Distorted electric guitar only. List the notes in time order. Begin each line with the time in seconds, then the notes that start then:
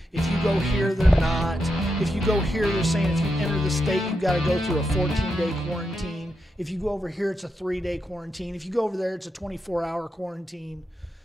0.17 E2
0.58 B2
0.79 muted distorted electric guitar stroke
1.00 E2
1.21 B2
1.39 E2
1.60 E2
1.79 G2
1.99 E2
2.20 B2
2.41 E2
2.62 A2
2.82 E3
3.23 D3
3.45 D3
3.86 A3
4.07 muted distorted electric guitar stroke
4.28 D3
4.47 A3
4.69 D3
4.90 D3
5.10 A3
5.29 F#3
5.50 D3
5.71 F#3
5.91 G#3
6.33 D3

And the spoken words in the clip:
If you go here, they're not. If you go here, they're saying if you enter the state, you got to go through a 14 day quarantine. If you go over here, it's a three day quarantine. If you go over there, it's a 24 hour quarantine.